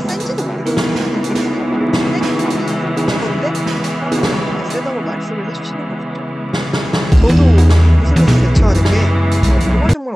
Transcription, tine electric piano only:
0.66 1.32 B3 medium
0.66 1.32 D#4 medium
0.66 1.32 E4 medium
0.66 1.32 A#4 medium
1.35 1.77 B3 medium
1.35 1.77 D#4 medium
1.35 1.77 E4 medium
1.35 1.77 G#4 medium
1.81 2.19 B3 medium
1.81 2.19 D#4 medium
1.81 2.19 E4 medium
1.81 2.19 G#4 medium
2.21 2.50 B3 medium
2.21 2.50 D#4 medium
2.21 2.50 E4 medium
2.21 2.50 G#4 medium
2.96 3.05 B3 medium
2.96 3.05 D#4 medium
2.96 3.05 E4 medium
2.96 3.05 G#4 loud
4.12 4.21 B3 medium
4.12 4.21 D#4 medium
4.12 4.21 E4 medium
4.12 4.21 G#4 loud
7.12 7.51 B3 loud
7.12 7.51 D#4 medium
7.12 7.51 E4 medium
7.12 7.51 G#4 loud
7.58 7.67 B3 medium
7.58 7.67 D#4 medium
7.58 7.67 E4 medium
7.58 7.67 G#4 loud
8.27 8.41 B3 medium
8.27 8.41 D#4 medium
8.27 8.41 E4 medium
8.27 8.41 G#4 loud
8.56 8.76 B3 medium
8.56 8.76 D#4 medium
8.56 8.76 E4 medium
8.56 8.76 G#4 medium
9.89 9.94 B3 medium
9.89 9.94 D#4 medium
9.89 9.94 E4 medium
9.89 9.94 A#4 medium

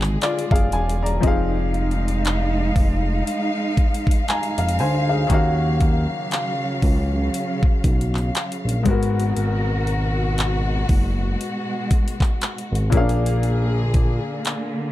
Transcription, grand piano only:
0.00 0.67 A#2 medium
0.00 0.68 A#3 medium
0.00 0.18 F4 medium
0.00 0.19 G#4 medium
0.00 0.20 D5 medium
0.22 0.50 F4 medium
0.22 0.50 D5 medium
0.52 0.72 G#4 medium
0.52 0.72 F5 medium
0.73 1.01 G#5 medium
1.02 1.51 D5 medium
1.02 1.50 A#5 medium
1.20 4.23 F3 medium
1.20 4.24 C4 medium
1.20 4.25 D#4 medium
1.26 4.26 G#4 medium
1.26 4.26 F5 medium
4.29 4.56 G#5 medium
4.29 4.77 A#5 medium
4.58 5.08 F5 medium
4.80 5.08 C5 medium
4.80 5.08 G#5 medium
5.09 5.58 G#4 medium
5.09 5.33 F5 medium
5.27 8.80 D#3 medium
5.27 8.81 A#3 medium
5.27 8.82 C#4 medium
5.32 8.83 F#4 medium
5.32 8.84 F5 medium
8.83 12.87 G#2 medium
8.83 12.88 G#3 medium
8.83 12.89 B3 medium
8.88 12.90 F#4 medium
8.88 12.91 A#4 medium
12.90 14.91 A#2 medium
12.90 14.91 A#3 medium
12.90 13.01 C#4 medium
12.95 14.91 G#4 medium
12.95 14.91 F5 medium
13.00 14.91 D4 medium

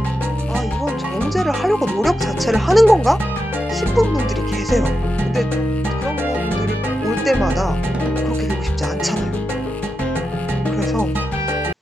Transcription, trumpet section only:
3.21 3.36 D#5 loud
3.21 3.36 D#6 medium
3.37 3.54 G4 medium
3.37 3.53 G5 loud
3.54 3.69 F5 loud
3.71 3.86 F5 loud
3.87 4.02 C5 medium
3.87 4.02 C6 medium
4.04 4.19 C5 medium
4.04 4.19 C6 medium
4.19 4.36 D5 medium
4.19 4.36 D6 medium
4.36 4.98 C5 medium
4.36 4.98 C6 medium
5.86 6.01 D#5 medium
5.86 6.01 D#6 medium
6.02 6.17 G4 medium
6.02 6.17 G5 medium
6.19 6.34 F5 medium
6.35 6.51 F5 loud
6.52 6.66 D5 medium
6.52 6.67 D6 medium
6.68 6.83 D5 medium
6.68 6.83 D6 medium
6.84 6.91 D#5 loud
6.84 6.92 D#6 medium
7.00 7.63 G#4 medium
7.00 7.63 G#5 loud
11.15 11.23 D#5 loud
11.15 11.23 D#6 medium
11.33 11.73 G4 medium
11.33 11.73 G5 loud

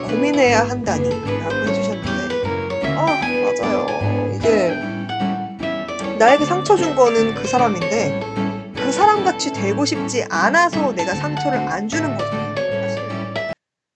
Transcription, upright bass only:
0.06 0.44 E1 medium
0.45 0.83 G#1 medium
0.84 1.22 F#1 medium
1.23 1.62 G#1 loud
1.63 2.02 A1 medium
2.02 2.41 E2 loud
2.42 2.81 F#2 medium
2.82 3.05 D2 loud
3.06 muted upright bass stroke soft
3.21 3.59 E2 medium
3.61 3.84 F#2 medium
3.85 muted upright bass stroke soft
4.00 4.38 G#2 medium
4.40 4.78 E2 loud
4.79 5.42 A1 medium
5.58 6.22 E2 medium
6.37 7.00 D2 medium
7.16 7.79 A1 medium
7.94 8.58 A1 medium
8.73 9.37 E1 medium
9.53 10.16 A1 medium
10.32 10.95 E1 medium
11.11 11.75 D2 medium
11.90 12.54 A1 medium
12.68 13.33 A1 medium
13.49 13.53 E1 medium

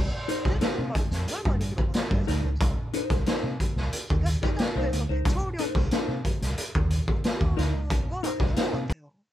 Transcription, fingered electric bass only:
0.45 0.58 C2 medium
0.62 muted fingered electric bass stroke soft
0.78 0.91 C3 loud
1.11 1.24 F2 medium
1.28 muted fingered electric bass stroke soft
1.46 1.70 G2 medium
2.11 2.23 G2 medium
2.28 2.40 D2 medium
2.44 2.56 C#2 medium
2.61 2.73 C2 loud
3.10 3.23 C2 medium
3.43 3.56 C3 medium
3.76 3.88 C2 medium
3.93 muted fingered electric bass stroke medium
4.10 4.34 D#2 medium
4.75 4.88 C2 medium
4.92 5.04 D2 medium
5.09 5.21 C#2 medium
5.25 5.38 C2 loud
5.75 5.87 C2 medium
5.92 muted fingered electric bass stroke soft
6.08 6.20 C3 medium
6.41 6.54 C2 medium
6.75 6.99 D#2 medium
7.41 7.53 D#2 medium
7.57 7.73 D2 medium
7.73 7.91 C#2 loud
7.91 8.03 C2 loud
8.40 8.52 C2 medium
8.57 muted fingered electric bass stroke soft
8.73 8.85 C3 loud

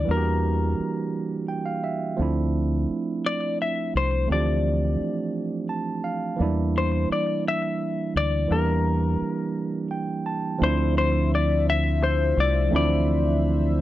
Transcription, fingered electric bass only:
0.09 0.74 E2 medium
0.80 muted fingered electric bass stroke soft
2.19 2.85 D2 medium
2.89 muted fingered electric bass stroke soft
3.95 4.26 C2 medium
4.30 4.96 D2 medium
5.00 muted fingered electric bass stroke soft
6.40 7.06 E2 loud
7.10 muted fingered electric bass stroke soft
8.16 8.47 D2 medium
8.51 9.16 E2 medium
9.21 muted fingered electric bass stroke soft
10.62 12.32 D2 loud
12.37 12.68 C2 medium
12.73 13.81 D2 medium

